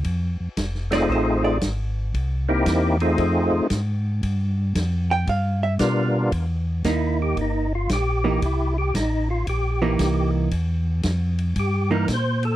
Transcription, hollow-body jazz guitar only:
X:1
M:4/4
L:1/8
Q:"Swing" 1/4=115
K:F
V:1 name="Hollow-body jazz guitar"
z3 d c d z2 | z8 | z3 g f e z2 | z2 [B,^D]3 z2 [E,B,D] |
z4 z [E,B,^D]3 | z4 z [E,B,^D] z2 |]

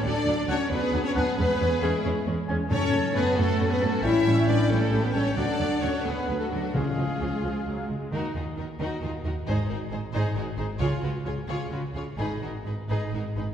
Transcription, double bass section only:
X:1
M:6/8
L:1/8
Q:3/8=89
K:C#phr
V:1 name="Double bass section" clef=bass
D,, D,, D,, D,, D,, D,, | E,, E,, E,, E,, E,, E,, | F,, F,, F,, F,, F,, F,, | A,,, A,,, A,,, A,,, A,,, A,,, |
D,, D,, D,, D,, D,, D,, | C,, C,, C,, C,, C,, C,, | [K:Ebm] E,, E,, E,, E,, E,, E,, | A,,, A,,, A,,, A,,, A,,, A,,, |
D,, D,, D,, D,, D,, D,, | A,,, A,,, A,,, A,,, A,,, A,,, |]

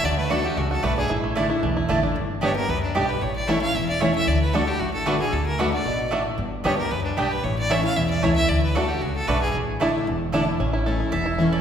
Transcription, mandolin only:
X:1
M:4/4
L:1/8
Q:1/4=228
K:Amix
V:1 name="Mandolin"
z2 [A,Fda] z3 [A,Fda] z | z2 [A,Eda] z3 [A,Eda] z | z2 [B,Gda] z3 [B,Gda] z | z2 [A,Eca] z3 [A,Eca] z |
z2 [A,Fda] z3 [A,Fda] z | z2 [A,Fda] z3 [A,Fda] z | z2 [B,Gda] z3 [B,Gda] z | z2 [A,Eca] z3 [A,Eca] z |
z2 [A,Fda] z3 [A,Fda] z | z2 [A,Eda] z3 [A,Eda] z | z4 e3 d |]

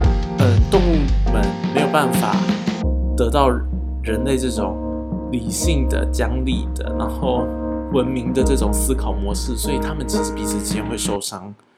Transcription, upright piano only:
X:1
M:4/4
L:1/16
Q:"Swing 16ths" 1/4=86
K:Cm
V:1 name="Upright piano"
[F,B,G]6- [F,B,G] [F,B,G] z2 [F,B,G]6 | [B,Ec]6- [B,Ec] [B,Ec] z2 [B,Ec]6 | [B,Ec]6- [B,Ec] [B,Ec] z2 [B,Ec]6 | [A,EB]6- [A,EB] [A,EB] z2 [A,EB]6 |]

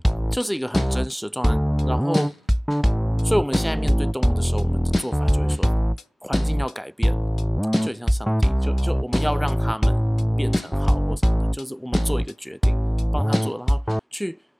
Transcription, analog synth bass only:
X:1
M:4/4
L:1/16
Q:"Swing 16ths" 1/4=86
K:Am
V:1 name="Analog synth bass" clef=bass
A,,,2 z2 C,,2 z2 D,,3 D,2 z2 D, | A,,,4 A,,,4 E,,,4- E,,, D,,3 | A,,,2 z2 A,,,2 z2 A,,,3 A,,2 z2 A,, | C,,4 A,,,4 A,,,4- A,,, G,,,3 |
A,,,2 z2 A,,,2 z2 A,,,3 A,,2 z2 A,, |]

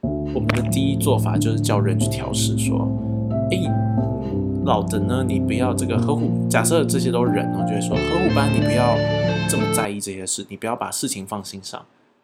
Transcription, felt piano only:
X:1
M:6/8
L:1/8
Q:3/8=61
K:Dm
V:1 name="Felt piano" clef=bass
D,, A,, F, A,, D, A,, | C,, A,, C A,, [C,e] [A,,g] | C,, G,, F, G,, C, G,, | B,, F, F F, [Dg] [F,f] |
D,, A,, D,2 F, A, |]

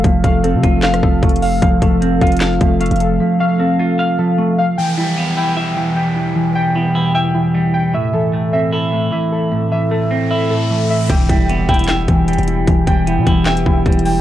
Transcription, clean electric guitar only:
X:1
M:4/4
L:1/8
Q:1/4=152
K:Ephr
V:1 name="Clean electric guitar"
[F,A,f] A, C F f F, A,2 | F, A, C F f F, A,2 | F, A, C F f F, A,2 | E, G, B, E e E, G,2 |
E, G, B, E e E, G,2 | A,, E, A, C E A,, E,2 | A,, E, A, C E A,, E,2 | E, G, B, E e E, G,2 |
E, G, B, E e E, G,2 |]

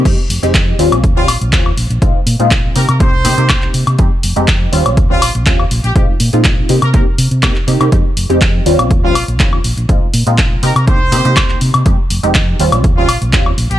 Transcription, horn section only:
X:1
M:4/4
L:1/16
Q:1/4=122
K:Fm
V:1 name="Horn section"
z8 z F2 z4 z | z6 B B c6 z2 | z8 z F2 z4 G | G z6 B B z6 z |
z8 z F2 z4 z | z6 B B c6 z2 | z8 z F2 z4 G |]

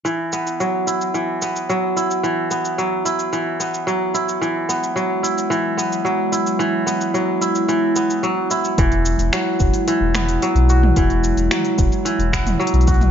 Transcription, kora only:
X:1
M:4/4
L:1/8
Q:1/4=110
K:E
V:1 name="Kora" clef=bass
E, B, F, E E, B, F, E | E, B, F, E E, B, F, E | E, B, F, E E, B, F, E | E, B, F, E E, B, F, E |
E,2 F,2 E, B, F, F | E,2 F,2 E, B, F, F |]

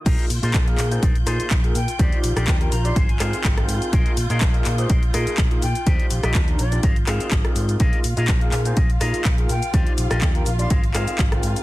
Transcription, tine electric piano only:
X:1
M:4/4
L:1/16
Q:"Swing 16ths" 1/4=124
K:Bbmix
V:1 name="Tine electric piano"
[B,EFAB]2 z [B,EFAB]2 [B,EFAB]2 [B,EFAc] z2 [B,EFAB]2 z [B,EFAB] z2 | [EFGcd]3 [DEFGB] z [DEFGB] z [DEFGd] z2 [CEFAB]3 [CEFAB]3 | z3 [B,EFAB]2 [B,EFAB]2 [B,EFAc] z2 [B,EFAB]2 z [B,EFAB] z2 | [EFGc]3 [DEFGB] z [DEFGB] z [DEFGd] z2 [CEFAB]3 [CEFAB]3 |
F2 z [B,EFAB]2 [B,EFAB]2 [B,EFAc] z2 [B,EFAB]2 z [B,EFAB] z2 | [EFGc]3 [DEFGB] z [DEFGB] z [DEFGd] z2 [CEFAB]3 [CEFAB]3 |]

